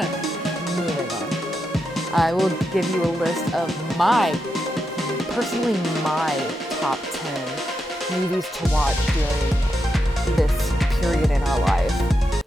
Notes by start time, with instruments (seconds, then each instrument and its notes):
Already playing: supersaw synth D#3 F3 G#3 C#4 F4, riser
0.02 synth arpeggio sound F4, grand piano C#5, supersaw synth C#5, snare, closed hi-hat
0.13 analog synth bass C#2, synth arpeggio sound C#5, grand piano G#5, supersaw synth G#5, closed hi-hat
0.24 analog synth bass G#1, synth arpeggio sound D#4, grand piano C#5, supersaw synth C#5, open hi-hat
0.34 analog synth bass C#2, synth arpeggio sound G#4, grand piano C#5, supersaw synth C#5, closed hi-hat
0.45 synth arpeggio sound D#5, supersaw synth G#5, grand piano G#5, snare, closed hi-hat
0.56 analog synth bass C#2, synth arpeggio sound C#5, supersaw synth C#5, grand piano C#5, closed hi-hat
0.67 analog synth bass C#2, synth arpeggio sound D#4, supersaw synth C#5, grand piano C#5, open hi-hat
0.77 analog synth bass C#2, synth arpeggio sound F4, supersaw synth F5, grand piano F5, closed hi-hat
0.88 supersaw synth C#5, grand piano C#5, synth arpeggio sound G#5, snare, closed hi-hat
0.99 analog synth bass C#2, synth arpeggio sound F4, supersaw synth C#5, grand piano C#5, closed hi-hat
1.10 analog synth bass C#2, synth arpeggio sound C#5, grand piano D#5, supersaw synth D#5, open hi-hat
1.21 analog synth bass C#2, synth arpeggio sound D#4, grand piano C#5, supersaw synth C#5, closed hi-hat
1.31 synth arpeggio sound G#4, supersaw synth C#5, grand piano C#5, snare, closed hi-hat
1.42 analog synth bass C#2, synth arpeggio sound G#4, grand piano C#5, supersaw synth C#5, closed hi-hat
1.53 analog synth bass C#2, synth arpeggio sound C#5, supersaw synth C#5, grand piano C#5, open hi-hat
1.64 analog synth bass C#2, grand piano C#5, supersaw synth C#5, synth arpeggio sound C#5, closed hi-hat
1.74 supersaw synth D#3 G3 A#3 C4 G4 A#5, synth arpeggio sound D#4, grand piano A#5, kick, snare, closed hi-hat
1.85 analog synth bass C2, grand piano C5, supersaw synth C5, synth arpeggio sound A#5, closed hi-hat
1.96 analog synth bass A#1, synth arpeggio sound D#4, grand piano C6, supersaw synth C6, snare, open hi-hat
2.07 analog synth bass C2, synth arpeggio sound A#4, grand piano C5, supersaw synth C5, closed hi-hat
2.18 synth arpeggio sound D#4, grand piano C5, supersaw synth C5, kick, snare, closed hi-hat
2.29 analog synth bass C2, synth arpeggio sound C5, closed hi-hat
2.39 analog synth bass C2, synth arpeggio sound D#4, grand piano C5, supersaw synth C5, snare, open hi-hat
2.50 analog synth bass C2, synth arpeggio sound D#4, supersaw synth C5, grand piano C5, closed hi-hat
2.61 synth arpeggio sound D#4, supersaw synth A#5, grand piano A#5, kick, snare, closed hi-hat
2.72 analog synth bass C2, supersaw synth C5, grand piano C5, synth arpeggio sound C5, closed hi-hat
2.82 analog synth bass C2, synth arpeggio sound D#4, supersaw synth C5, grand piano C5, snare, open hi-hat
2.93 analog synth bass C2, synth arpeggio sound A#4, supersaw synth C6, grand piano C6, closed hi-hat
3.04 synth arpeggio sound D#4, supersaw synth C5, grand piano C5, kick, snare, closed hi-hat
3.15 analog synth bass C2, supersaw synth C5, synth arpeggio sound C5, grand piano C5, closed hi-hat
3.26 analog synth bass C2, synth arpeggio sound D#4, supersaw synth A#5, grand piano A#5, snare, open hi-hat
3.36 analog synth bass C2, synth arpeggio sound D#4, supersaw synth C5, grand piano C5, closed hi-hat
3.47 synth arpeggio sound G4, supersaw synth C5, grand piano C5, kick, snare, closed hi-hat
3.58 analog synth bass C2, synth arpeggio sound C5, supersaw synth G5, grand piano G5, closed hi-hat
3.69 analog synth bass A#1, synth arpeggio sound D#4, supersaw synth C5, grand piano C5, kick, snare, open hi-hat
3.79 analog synth bass C2, synth arpeggio sound A#4, supersaw synth C5, grand piano C5, closed hi-hat
3.90 synth arpeggio sound D#5, supersaw synth A#5, grand piano A#5, kick, snare, closed hi-hat
4.01 analog synth bass C2, synth arpeggio sound C5, grand piano C5, supersaw synth C5, closed hi-hat
4.12 analog synth bass C2, synth arpeggio sound D#4, grand piano C5, supersaw synth C5, snare, open hi-hat
4.23 analog synth bass C2, synth arpeggio sound G4, grand piano A#5, supersaw synth A#5, closed hi-hat
4.33 supersaw synth C5, grand piano C5, synth arpeggio sound A#5, kick, snare, closed hi-hat
4.44 analog synth bass C2, synth arpeggio sound G4, grand piano C5, supersaw synth C5, closed hi-hat
4.55 analog synth bass C2, synth arpeggio sound D#4, supersaw synth C6, grand piano C6, snare, open hi-hat
4.66 analog synth bass C2, supersaw synth C5, synth arpeggio sound C5, grand piano C5, closed hi-hat
4.77 supersaw synth C5, synth arpeggio sound D#5, kick, snare, closed hi-hat
4.87 analog synth bass C2, grand piano C5, synth arpeggio sound C5, supersaw synth C5, closed hi-hat
4.98 analog synth bass C2, synth arpeggio sound D#4, grand piano C6, supersaw synth C6, snare, open hi-hat
5.09 analog synth bass C2, synth arpeggio sound G4, grand piano C5, supersaw synth C5, closed hi-hat
5.20 supersaw synth D#3 F3 G#3 C4 F4 D#5, synth arpeggio sound D#4, grand piano D#5, kick, snare, closed hi-hat
5.31 analog synth bass F1, grand piano F4, supersaw synth F4, synth arpeggio sound G#5, snare, closed hi-hat
5.41 synth arpeggio sound D#4, grand piano F5, supersaw synth F5, snare, open hi-hat
5.52 analog synth bass F1, grand piano F4, supersaw synth F4, synth arpeggio sound G#4, snare, closed hi-hat
5.63 synth arpeggio sound D#4, grand piano F4, supersaw synth F4, kick, snare, closed hi-hat
5.74 analog synth bass F1, synth arpeggio sound C5, snare, closed hi-hat
5.85 synth arpeggio sound D#4, supersaw synth F4, grand piano F4, snare, open hi-hat
5.95 analog synth bass F1, synth arpeggio sound D#4, grand piano F4, supersaw synth F4, snare, closed hi-hat
6.06 synth arpeggio sound D#4, supersaw synth D#5, grand piano D#5, kick, snare, closed hi-hat
6.17 analog synth bass F1, grand piano F4, supersaw synth F4, synth arpeggio sound C5, snare, closed hi-hat
6.28 analog synth bass F1, synth arpeggio sound D#4, supersaw synth F4, grand piano F4, snare, open hi-hat
6.39 analog synth bass F1, synth arpeggio sound G#4, grand piano F5, supersaw synth F5, snare, closed hi-hat
6.49 synth arpeggio sound D#4, grand piano F4, supersaw synth F4, kick, snare, closed hi-hat
6.60 grand piano F4, supersaw synth F4, synth arpeggio sound C5, snare, closed hi-hat
6.71 analog synth bass F1, synth arpeggio sound D#4, supersaw synth D#5, grand piano D#5, snare, open hi-hat
6.82 synth arpeggio sound D#4, supersaw synth F4, grand piano F4, snare, closed hi-hat
6.93 synth arpeggio sound F4, grand piano F4, supersaw synth F4, kick, snare, closed hi-hat
7.03 analog synth bass F1, synth arpeggio sound C5, supersaw synth C5, grand piano C5, snare, closed hi-hat
7.14 synth arpeggio sound D#4, grand piano F4, supersaw synth F4, kick, snare, open hi-hat
7.25 grand piano F4, supersaw synth F4, synth arpeggio sound G#4, snare, closed hi-hat
7.36 grand piano D#5, synth arpeggio sound D#5, supersaw synth D#5, kick, snare, closed hi-hat
7.47 grand piano F4, supersaw synth F4, synth arpeggio sound C5, snare, closed hi-hat
7.57 synth arpeggio sound D#4, grand piano F4, supersaw synth F4, snare, open hi-hat
7.68 analog synth bass F1, synth arpeggio sound F4, grand piano C5, supersaw synth C5, snare, closed hi-hat
7.79 grand piano F4, supersaw synth F4, synth arpeggio sound G#5, kick, snare, closed hi-hat
7.90 synth arpeggio sound F4, grand piano F4, supersaw synth F4, snare, closed hi-hat
8.00 synth arpeggio sound G#4, grand piano C5, supersaw synth C5, snare, open hi-hat
8.11 grand piano F4, supersaw synth F4, synth arpeggio sound F5, snare, closed hi-hat
8.22 synth arpeggio sound C5
8.33 synth arpeggio sound D#5
8.44 synth arpeggio sound C5, snare
8.54 synth arpeggio sound G#4, snare
8.65 supersaw synth C#3 F3 A#3 C4 F4 F5, synth arpeggio sound F4, grand piano F5, kick, closed hi-hat, crash, downlifter
8.76 analog synth bass A#1, grand piano A#4, supersaw synth A#4, synth arpeggio sound C6, closed hi-hat
8.87 analog synth bass G#1, synth arpeggio sound C5, grand piano G5, supersaw synth G5, open hi-hat
8.98 analog synth bass A#1, grand piano A#4, supersaw synth A#4, synth arpeggio sound C6, closed hi-hat
9.08 grand piano A#4, supersaw synth A#4, synth arpeggio sound C5, kick, clap, closed hi-hat
9.19 analog synth bass A#1, synth arpeggio sound C#5, closed hi-hat
9.30 analog synth bass A#1, grand piano A#4, supersaw synth A#4, synth arpeggio sound C#5, open hi-hat
9.41 analog synth bass A#1, synth arpeggio sound A#4, grand piano A#4, supersaw synth A#4, closed hi-hat
9.52 synth arpeggio sound C5, grand piano F5, supersaw synth F5, kick, closed hi-hat
9.62 analog synth bass A#1, grand piano A#4, supersaw synth A#4, synth arpeggio sound C#5, closed hi-hat
9.73 analog synth bass A#1, grand piano A#4, supersaw synth A#4, synth arpeggio sound C5, open hi-hat
9.84 analog synth bass A#1, grand piano G5, supersaw synth G5, synth arpeggio sound C6, open hi-hat
9.95 grand piano A#4, supersaw synth A#4, synth arpeggio sound C5, kick, clap, closed hi-hat
10.05 analog synth bass A#1, synth arpeggio sound F4, grand piano A#4, supersaw synth A#4, closed hi-hat
10.16 analog synth bass A#1, synth arpeggio sound C#5, grand piano F5, supersaw synth F5, open hi-hat
10.27 analog synth bass A#1, synth arpeggio sound F4, grand piano A#4, supersaw synth A#4, closed hi-hat
10.38 supersaw synth A#4, synth arpeggio sound C5, kick, closed hi-hat
10.49 analog synth bass A#1, synth arpeggio sound F4, grand piano D#5, supersaw synth D#5, clap, closed hi-hat
10.59 analog synth bass G#1, grand piano A#4, supersaw synth A#4, synth arpeggio sound C5, open hi-hat
10.70 analog synth bass A#1, grand piano A#4, supersaw synth A#4, synth arpeggio sound C6, closed hi-hat
10.81 synth arpeggio sound C5, grand piano F5, supersaw synth F5, kick, clap, closed hi-hat
10.92 analog synth bass A#1, grand piano A#4, supersaw synth A#4, synth arpeggio sound C#5, closed hi-hat
11.03 analog synth bass A#1, grand piano A#4, supersaw synth A#4, synth arpeggio sound C#5, open hi-hat
11.13 analog synth bass A#1, synth arpeggio sound F4, grand piano F5, supersaw synth F5, closed hi-hat
11.24 grand piano A#4, supersaw synth A#4, synth arpeggio sound C5, kick, closed hi-hat
11.35 analog synth bass A#1, synth arpeggio sound F4, grand piano A#4, supersaw synth A#4, closed hi-hat
11.46 analog synth bass A#1, synth arpeggio sound F4, grand piano G#5, supersaw synth G#5, open hi-hat
11.57 analog synth bass A#1, grand piano A#4, supersaw synth A#4, synth arpeggio sound C6
11.67 supersaw synth A#4, synth arpeggio sound F5, kick, clap, closed hi-hat
11.78 analog synth bass A#1, grand piano A#4, supersaw synth A#4, synth arpeggio sound C#5, closed hi-hat
11.89 analog synth bass A#1, synth arpeggio sound C#5, grand piano G5, supersaw synth G5, open hi-hat
12.00 analog synth bass A#1, synth arpeggio sound F4, grand piano A#4, supersaw synth A#4, closed hi-hat
12.11 supersaw synth D#3 G#3 C#4 G#5, synth arpeggio sound D#4, grand piano G#5, kick, closed hi-hat
12.21 analog synth bass C#2, grand piano C#5, supersaw synth C#5, synth arpeggio sound G#5, closed hi-hat
12.32 analog synth bass G#1, synth arpeggio sound G#4, grand piano A#5, supersaw synth A#5, open hi-hat